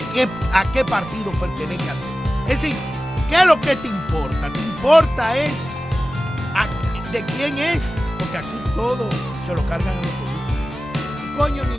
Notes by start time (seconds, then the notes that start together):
Already playing: A1 A2 A3 E4 E5
0.19 A1 C4 E5, open hi-hat
0.41 A1 A3, kick, open hi-hat
0.65 E4, kick, open hi-hat
0.75 D5
0.87 A1 C4, snare, open hi-hat
1.08 D2 A3 C5, open hi-hat
1.32 C2 C3 C5, kick, open hi-hat
1.57 C2 G3, open hi-hat
1.67 B4
1.78 C2 G4, snare, open hi-hat
2.02 C2 C4 C5, open hi-hat
2.25 C2 G3, kick, open hi-hat
2.47 G4 B4, kick, open hi-hat
2.71 C2 C4, snare, open hi-hat
2.92 C2 G3 A4, open hi-hat
3.17 D2 D3, kick, open hi-hat
3.39 D2 A3 C5, open hi-hat
3.62 D2 F#4 E5, snare, open hi-hat
3.85 D2 D4 E5, open hi-hat
4.09 D2 A3, kick, open hi-hat
4.32 F#4, kick, open hi-hat
4.42 D5
4.55 D2 D4, snare, open hi-hat
4.78 F#2 A3 C5, open hi-hat
5.00 F1 F3 C5, kick, open hi-hat
5.23 F1 G#3, open hi-hat
5.34 A#4
5.46 F1 F4, snare, open hi-hat
5.67 F1 C4 C5, open hi-hat
5.92 F1 G#3, kick, snare, open hi-hat
6.13 F4 F5, open hi-hat, high tom
6.27 high tom
6.38 F1 C4, open hi-hat, mid tom
6.59 A#1 G#3 E5, floor tom, open hi-hat
6.72 floor tom
6.83 A1 A2, kick, open hi-hat
7.04 A1 A3 G5, open hi-hat
7.28 A1 E4, snare, open hi-hat
7.51 A1 C4, open hi-hat
7.73 A1 A3 F#5, kick, open hi-hat
7.97 E4, kick, open hi-hat
8.08 E5
8.20 A1 C4, snare, open hi-hat
8.42 D2 A3 D#5, open hi-hat
8.66 C2 C3, kick, open hi-hat
8.88 C2 G3, open hi-hat
9.11 C2 G4, snare, open hi-hat
9.34 C2 C4, open hi-hat
9.57 C2 G3, kick, open hi-hat
9.80 G4 B4, kick, open hi-hat
10.03 C2 C4, snare, open hi-hat
10.26 C2 G3 A4, open hi-hat
10.48 D2 D3, kick, open hi-hat
10.71 D2 A3 C5, open hi-hat
10.95 D2 F#4 E5, snare, open hi-hat
11.18 D2 D4 E5, open hi-hat
11.40 D2 A3, kick, open hi-hat
11.63 F#4, kick, open hi-hat